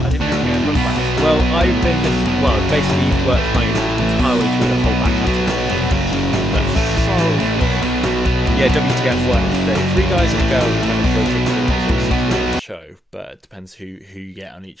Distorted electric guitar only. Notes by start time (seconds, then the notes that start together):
0.21 D3 A3 D4
0.43 E2 B2 E3
0.65 G2 D3
0.76 B2 F#3 B3
0.97 B2 F#3 B3
1.19 B2 F#3 B3
1.40 B2 F#3 B3
1.62 B2 F#3 B3
1.85 B2 F#3 B3
2.05 B2 F#3 B3
2.27 B2 F#3 B3
2.49 F#2 C#3 F#3
2.69 F#2 C#3 F#3
2.91 F#2 C#3 F#3
3.11 F#2 C#3 F#3
3.34 A2 E3 A3
3.56 A2 E3 A3
3.78 A2 E3 A3
4.00 A2 E3 A3
4.20 B2 F#3 B3
4.40 B2 F#3 B3
4.63 B2 F#3 B3
4.84 B2 F#3 B3
5.06 B2 F#3 B3
5.26 B2 F#3 B3
5.48 B2 F#3 B3
5.70 B2 F#3 B3
5.90 F#2 C#3 F#3
6.12 F#2 C#3 F#3
6.33 F#2 C#3 F#3
6.53 F#2 C#3 F#3
6.75 A2 E3 A3
6.97 A2 E3 A3
7.18 A2 E3 A3
7.39 A2 E3 A3
7.60 B2 F#3 B3
7.82 B2 F#3 B3
8.04 B2 F#3 B3
8.25 B2 F#3 B3
8.46 B2 F#3 B3
8.67 B2 F#3 B3
8.88 B2 F#3 B3
9.10 B2 F#3 B3
9.32 F#2 C#3 F#3
9.53 F#2 C#3 F#3
9.75 F#2 C#3 F#3
9.96 F#2 C#3 F#3
10.17 A2 E3 A3
10.38 A2 E3 A3
10.59 A2 E3 A3
10.83 A2 E3 A3
11.05 B2 F#3 B3
11.27 B2 F#3 B3
11.47 B2 F#3 B3
11.70 B2 F#3 B3
11.90 B2 F#3 B3
12.11 B2 F#3 B3
12.32 B2 F#3 B3
12.54 B2 F#3 B3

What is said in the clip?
I didn't know we were going to talk about this. Well, I've been listen. Well, I've basically worked my entire way through the whole back catalogue because I loved it so much. But It's so good. yeah, WTF one is they three guys and a girl who kind of rotate through. There's always three on the show, but it depends who who you get on each